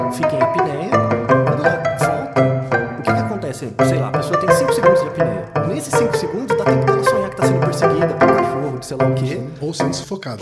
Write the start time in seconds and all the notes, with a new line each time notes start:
Already playing: B2 E4
0.23 D#4
0.41 E4
0.59 F#4
0.92 A2 D5
1.11 A#2
1.29 C3 C5
1.47 D3
1.64 E3 G5
1.85 E5
2.01 D3 F5
2.36 C3 E5
2.72 A#2 G5
3.07 A2 F5
3.79 C3 E5
4.14 D3
4.34 D5
4.48 E3 C5
4.68 A#4
4.83 F3 C5
5.20 E3
5.56 D3
5.93 D3 A#4
6.14 A4
6.50 A#4
6.66 C3 A4
6.88 G4
7.06 C5
7.42 C3 A4
7.62 D3
7.82 E3 G4
8.02 E3
8.21 F3 A3 C4 F4
8.28 G4
8.38 F4
9.00 C3
9.80 F2